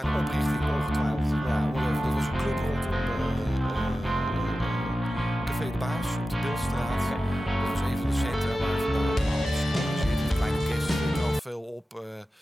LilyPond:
<<
  \new Staff \with { instrumentName = "Lead electric guitar" } { \time 4/4 \key d \minor \tempo 4 = 105 r1 | r1 | r1 | r2 r8 a'4. |
cis''8 d''4 d''8 a'8. bes'8. a'8 | }
  \new Staff \with { instrumentName = "Clean electric guitar" } { \clef bass \time 4/4 \key d \minor <d f a d'>8. <f a d'>16 <d f a d'>8 <d f a d'>8. <f a d'>16 <d f a d'>8 <d f a d'>8. <f a d'>16 | <f, c f aes c'>8. <f aes c'>16 <f, c f aes c'>8 <c f aes c'>8. <f aes c'>16 <c f aes c'>8 <f, c f aes c'>8. <f aes c'>16 | <bes, f bes des'>8. <f bes des'>16 <bes, f bes des'>8 <bes, f bes des'>8. <f bes des'>16 <bes, f bes des'>8 <bes, f bes des'>8. <f bes des'>16 | <fis, cis fis a cis'>8. <fis a cis'>16 <fis, cis fis a cis'>8 <cis fis a cis'>8. <fis a cis'>16 <cis fis a cis'>8 <fis, cis fis a cis'>8. <fis a cis'>16 |
d8 d8 f4 f4 d'8 f8 | }
  \new Staff \with { instrumentName = "Fingered electric bass" } { \clef bass \time 4/4 \key d \minor d,8 d,8 d,8 d,8 d,8 d,8 d,8 d,8 | f,,8 f,,8 f,,8 f,,8 c,8 f,,8 f,,8 a,,8 | bes,,8 bes,,8 bes,,8 bes,,8 bes,,8 bes,,8 bes,,8 f,,8 | fis,,8 fis,,8 fis,,8 fis,,8 cis,8 fis,,8 fis,,8 cis,8 |
d,8 d,8 cis8 d,8 d,8 d,8 d,8 d,8 | }
  \new DrumStaff \with { instrumentName = "Drums" } \drummode { \time 4/4 r4 r4 r4 r4 | r4 r4 r4 r4 | r4 r4 r4 r4 | r4 r4 r4 r4 |
<cymc bd>8 hho8 <hho sn>8 <hho bd>16 sn16 <hho bd>8 hho8 <hho sn>8 hho8 | }
>>